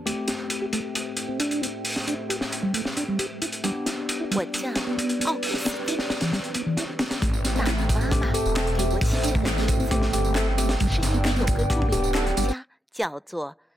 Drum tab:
HH |x-x-x-x-x-x-xxx-|o-x-x-x-x-x-x-xx|x-x-x-x-x-x-xxx-|o-x-x-xxxxx-x-xx|
TB |----------------|----------------|----------------|----------------|
CP |----------------|----------------|----------------|----------------|
SD |--o-------------|-o---o---o------|--o-------o-----|-oo--oooo---o-oo|
BD |----------------|----------------|----------------|----------------|

HH |x-x-x-x-x-x-xxx-|o-x-x-x-x-x-x-xx|x-x-x-x-x-x-xxx-|
TB |xxxxxxxxx-xxx-xx|xxx-xxxxx-xxx-x-|xxxxxxxxx-xxx-xx|
CP |----x-------x---|----x-------x---|----x-------x---|
SD |--o-o-------o---|-o--oo---o--o--o|--o-o-------o---|
BD |o-----o-oo------|o--o--o-o-------|o-----o-oo------|